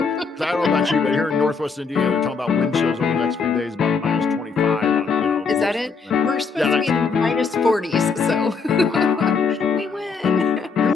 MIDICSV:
0, 0, Header, 1, 3, 480
1, 0, Start_track
1, 0, Key_signature, 2, "major"
1, 0, Tempo, 518135
1, 615, Time_signature, 4, 2, 24, 8
1, 10128, End_track
2, 0, Start_track
2, 0, Title_t, "Clean electric guitar"
2, 0, Program_c, 0, 27
2, 11, Note_on_c, 0, 69, 55
2, 36, Note_on_c, 0, 64, 45
2, 155, Note_off_c, 0, 69, 0
2, 168, Note_off_c, 0, 64, 0
2, 487, Note_on_c, 0, 69, 51
2, 506, Note_on_c, 0, 64, 44
2, 601, Note_on_c, 0, 54, 78
2, 604, Note_off_c, 0, 69, 0
2, 604, Note_on_c, 0, 57, 73
2, 612, Note_off_c, 0, 64, 0
2, 615, Note_on_c, 0, 69, 83
2, 616, Note_on_c, 0, 62, 76
2, 758, Note_off_c, 0, 54, 0
2, 759, Note_off_c, 0, 57, 0
2, 765, Note_off_c, 0, 62, 0
2, 765, Note_off_c, 0, 69, 0
2, 851, Note_on_c, 0, 57, 73
2, 858, Note_on_c, 0, 62, 65
2, 865, Note_on_c, 0, 69, 75
2, 959, Note_off_c, 0, 69, 0
2, 970, Note_on_c, 0, 69, 56
2, 973, Note_off_c, 0, 62, 0
2, 980, Note_off_c, 0, 57, 0
2, 985, Note_on_c, 0, 62, 52
2, 995, Note_on_c, 0, 57, 44
2, 1116, Note_off_c, 0, 69, 0
2, 1123, Note_off_c, 0, 62, 0
2, 1128, Note_off_c, 0, 57, 0
2, 1209, Note_on_c, 0, 69, 53
2, 1223, Note_on_c, 0, 62, 54
2, 1235, Note_on_c, 0, 57, 47
2, 1356, Note_off_c, 0, 69, 0
2, 1362, Note_off_c, 0, 62, 0
2, 1368, Note_off_c, 0, 57, 0
2, 1810, Note_on_c, 0, 54, 64
2, 1814, Note_on_c, 0, 57, 64
2, 1822, Note_on_c, 0, 62, 59
2, 1832, Note_on_c, 0, 69, 69
2, 1931, Note_off_c, 0, 69, 0
2, 1941, Note_off_c, 0, 54, 0
2, 1942, Note_on_c, 0, 69, 60
2, 1943, Note_off_c, 0, 57, 0
2, 1946, Note_off_c, 0, 62, 0
2, 1957, Note_on_c, 0, 62, 50
2, 1963, Note_on_c, 0, 57, 47
2, 2083, Note_off_c, 0, 69, 0
2, 2090, Note_off_c, 0, 62, 0
2, 2093, Note_off_c, 0, 57, 0
2, 2290, Note_on_c, 0, 54, 67
2, 2302, Note_on_c, 0, 57, 63
2, 2311, Note_on_c, 0, 62, 67
2, 2316, Note_on_c, 0, 69, 70
2, 2444, Note_off_c, 0, 54, 0
2, 2450, Note_off_c, 0, 57, 0
2, 2454, Note_off_c, 0, 62, 0
2, 2457, Note_off_c, 0, 69, 0
2, 2530, Note_on_c, 0, 52, 71
2, 2537, Note_on_c, 0, 59, 77
2, 2544, Note_on_c, 0, 64, 89
2, 2550, Note_on_c, 0, 68, 93
2, 2684, Note_off_c, 0, 52, 0
2, 2687, Note_off_c, 0, 59, 0
2, 2691, Note_off_c, 0, 64, 0
2, 2694, Note_off_c, 0, 68, 0
2, 2782, Note_on_c, 0, 52, 64
2, 2794, Note_on_c, 0, 59, 73
2, 2803, Note_on_c, 0, 64, 79
2, 2808, Note_on_c, 0, 68, 81
2, 2902, Note_off_c, 0, 68, 0
2, 2907, Note_off_c, 0, 52, 0
2, 2909, Note_off_c, 0, 64, 0
2, 2913, Note_off_c, 0, 59, 0
2, 2913, Note_on_c, 0, 68, 59
2, 2920, Note_on_c, 0, 64, 54
2, 2930, Note_on_c, 0, 59, 50
2, 3049, Note_off_c, 0, 68, 0
2, 3052, Note_off_c, 0, 64, 0
2, 3057, Note_off_c, 0, 59, 0
2, 3148, Note_on_c, 0, 68, 58
2, 3157, Note_on_c, 0, 64, 51
2, 3178, Note_on_c, 0, 59, 50
2, 3286, Note_off_c, 0, 68, 0
2, 3291, Note_off_c, 0, 64, 0
2, 3301, Note_off_c, 0, 59, 0
2, 3513, Note_on_c, 0, 52, 78
2, 3520, Note_on_c, 0, 57, 80
2, 3528, Note_on_c, 0, 61, 87
2, 3531, Note_on_c, 0, 69, 86
2, 3655, Note_off_c, 0, 52, 0
2, 3659, Note_off_c, 0, 57, 0
2, 3663, Note_off_c, 0, 61, 0
2, 3665, Note_off_c, 0, 69, 0
2, 3740, Note_on_c, 0, 52, 69
2, 3748, Note_on_c, 0, 57, 64
2, 3758, Note_on_c, 0, 61, 69
2, 3766, Note_on_c, 0, 69, 68
2, 3866, Note_off_c, 0, 52, 0
2, 3869, Note_off_c, 0, 69, 0
2, 3870, Note_off_c, 0, 57, 0
2, 3875, Note_off_c, 0, 61, 0
2, 3880, Note_on_c, 0, 69, 59
2, 3891, Note_on_c, 0, 61, 53
2, 3898, Note_on_c, 0, 57, 46
2, 4012, Note_off_c, 0, 69, 0
2, 4018, Note_off_c, 0, 61, 0
2, 4022, Note_off_c, 0, 57, 0
2, 4226, Note_on_c, 0, 52, 64
2, 4237, Note_on_c, 0, 57, 66
2, 4238, Note_on_c, 0, 61, 72
2, 4245, Note_on_c, 0, 69, 70
2, 4372, Note_off_c, 0, 52, 0
2, 4378, Note_off_c, 0, 57, 0
2, 4378, Note_off_c, 0, 61, 0
2, 4382, Note_off_c, 0, 69, 0
2, 4463, Note_on_c, 0, 57, 76
2, 4472, Note_on_c, 0, 62, 87
2, 4477, Note_on_c, 0, 66, 86
2, 4610, Note_off_c, 0, 57, 0
2, 4615, Note_off_c, 0, 62, 0
2, 4618, Note_off_c, 0, 66, 0
2, 4702, Note_on_c, 0, 57, 65
2, 4709, Note_on_c, 0, 62, 66
2, 4726, Note_on_c, 0, 66, 79
2, 4820, Note_off_c, 0, 66, 0
2, 4827, Note_off_c, 0, 57, 0
2, 4831, Note_off_c, 0, 62, 0
2, 4831, Note_on_c, 0, 66, 58
2, 4849, Note_on_c, 0, 62, 50
2, 4968, Note_off_c, 0, 66, 0
2, 4977, Note_off_c, 0, 62, 0
2, 5056, Note_on_c, 0, 66, 54
2, 5080, Note_on_c, 0, 62, 49
2, 5200, Note_off_c, 0, 66, 0
2, 5212, Note_off_c, 0, 62, 0
2, 5656, Note_on_c, 0, 57, 65
2, 5673, Note_on_c, 0, 62, 67
2, 5685, Note_on_c, 0, 66, 73
2, 5776, Note_off_c, 0, 66, 0
2, 5784, Note_off_c, 0, 57, 0
2, 5788, Note_on_c, 0, 66, 56
2, 5793, Note_off_c, 0, 62, 0
2, 5811, Note_on_c, 0, 62, 52
2, 5926, Note_off_c, 0, 66, 0
2, 5938, Note_off_c, 0, 62, 0
2, 6144, Note_on_c, 0, 57, 62
2, 6157, Note_on_c, 0, 62, 71
2, 6175, Note_on_c, 0, 66, 66
2, 6291, Note_off_c, 0, 57, 0
2, 6297, Note_off_c, 0, 62, 0
2, 6306, Note_off_c, 0, 66, 0
2, 6367, Note_on_c, 0, 52, 70
2, 6374, Note_on_c, 0, 59, 81
2, 6382, Note_on_c, 0, 64, 88
2, 6391, Note_on_c, 0, 68, 78
2, 6522, Note_off_c, 0, 52, 0
2, 6526, Note_off_c, 0, 59, 0
2, 6530, Note_off_c, 0, 64, 0
2, 6534, Note_off_c, 0, 68, 0
2, 6604, Note_on_c, 0, 52, 63
2, 6624, Note_on_c, 0, 64, 80
2, 6631, Note_on_c, 0, 68, 74
2, 6733, Note_off_c, 0, 68, 0
2, 6738, Note_off_c, 0, 52, 0
2, 6744, Note_on_c, 0, 68, 59
2, 6748, Note_off_c, 0, 64, 0
2, 6764, Note_on_c, 0, 64, 54
2, 6771, Note_on_c, 0, 59, 51
2, 6884, Note_off_c, 0, 68, 0
2, 6894, Note_off_c, 0, 64, 0
2, 6897, Note_off_c, 0, 59, 0
2, 6982, Note_on_c, 0, 68, 66
2, 7000, Note_on_c, 0, 64, 58
2, 7007, Note_on_c, 0, 59, 50
2, 7122, Note_off_c, 0, 68, 0
2, 7132, Note_off_c, 0, 64, 0
2, 7135, Note_off_c, 0, 59, 0
2, 7343, Note_on_c, 0, 52, 78
2, 7353, Note_on_c, 0, 57, 85
2, 7359, Note_on_c, 0, 61, 89
2, 7367, Note_on_c, 0, 69, 86
2, 7490, Note_off_c, 0, 52, 0
2, 7495, Note_off_c, 0, 57, 0
2, 7498, Note_off_c, 0, 61, 0
2, 7502, Note_off_c, 0, 69, 0
2, 7569, Note_on_c, 0, 52, 58
2, 7584, Note_on_c, 0, 57, 62
2, 7591, Note_on_c, 0, 61, 75
2, 7602, Note_on_c, 0, 69, 66
2, 7677, Note_off_c, 0, 69, 0
2, 7688, Note_on_c, 0, 69, 58
2, 7693, Note_off_c, 0, 61, 0
2, 7700, Note_off_c, 0, 52, 0
2, 7703, Note_off_c, 0, 57, 0
2, 7704, Note_on_c, 0, 61, 51
2, 7714, Note_on_c, 0, 57, 49
2, 7835, Note_off_c, 0, 69, 0
2, 7843, Note_off_c, 0, 61, 0
2, 7848, Note_off_c, 0, 57, 0
2, 8044, Note_on_c, 0, 52, 68
2, 8051, Note_on_c, 0, 57, 61
2, 8064, Note_on_c, 0, 61, 63
2, 8067, Note_on_c, 0, 69, 66
2, 8200, Note_off_c, 0, 52, 0
2, 8204, Note_off_c, 0, 57, 0
2, 8210, Note_off_c, 0, 61, 0
2, 8211, Note_off_c, 0, 69, 0
2, 8292, Note_on_c, 0, 57, 81
2, 8300, Note_on_c, 0, 62, 82
2, 8304, Note_on_c, 0, 66, 84
2, 8444, Note_off_c, 0, 57, 0
2, 8448, Note_off_c, 0, 62, 0
2, 8450, Note_off_c, 0, 66, 0
2, 8523, Note_on_c, 0, 54, 64
2, 8530, Note_on_c, 0, 57, 76
2, 8539, Note_on_c, 0, 62, 67
2, 8544, Note_on_c, 0, 66, 77
2, 8652, Note_off_c, 0, 66, 0
2, 8656, Note_off_c, 0, 54, 0
2, 8660, Note_off_c, 0, 57, 0
2, 8664, Note_off_c, 0, 62, 0
2, 8664, Note_on_c, 0, 66, 63
2, 8676, Note_on_c, 0, 62, 50
2, 8688, Note_on_c, 0, 57, 46
2, 8803, Note_off_c, 0, 66, 0
2, 8809, Note_off_c, 0, 62, 0
2, 8815, Note_off_c, 0, 57, 0
2, 8898, Note_on_c, 0, 66, 61
2, 8909, Note_on_c, 0, 62, 57
2, 8921, Note_on_c, 0, 57, 49
2, 9040, Note_off_c, 0, 66, 0
2, 9045, Note_off_c, 0, 62, 0
2, 9051, Note_off_c, 0, 57, 0
2, 9483, Note_on_c, 0, 54, 65
2, 9493, Note_on_c, 0, 62, 64
2, 9495, Note_on_c, 0, 57, 72
2, 9503, Note_on_c, 0, 66, 78
2, 9600, Note_off_c, 0, 66, 0
2, 9611, Note_on_c, 0, 66, 60
2, 9616, Note_off_c, 0, 54, 0
2, 9618, Note_off_c, 0, 62, 0
2, 9622, Note_off_c, 0, 57, 0
2, 9629, Note_on_c, 0, 62, 50
2, 9639, Note_on_c, 0, 57, 47
2, 9756, Note_off_c, 0, 66, 0
2, 9765, Note_off_c, 0, 62, 0
2, 9770, Note_off_c, 0, 57, 0
2, 9968, Note_on_c, 0, 54, 63
2, 9973, Note_on_c, 0, 57, 64
2, 9987, Note_on_c, 0, 62, 73
2, 9991, Note_on_c, 0, 66, 64
2, 10121, Note_off_c, 0, 54, 0
2, 10123, Note_off_c, 0, 57, 0
2, 10128, Note_off_c, 0, 62, 0
2, 10128, Note_off_c, 0, 66, 0
2, 10128, End_track
3, 0, Start_track
3, 0, Title_t, "Muted clean electric guitar strokes"
3, 845, Note_on_c, 9, 29, 65
3, 938, Note_off_c, 9, 29, 0
3, 6612, Note_on_c, 9, 29, 72
3, 6705, Note_off_c, 9, 29, 0
3, 8286, Note_on_c, 9, 29, 77
3, 8379, Note_off_c, 9, 29, 0
3, 10128, End_track
0, 0, End_of_file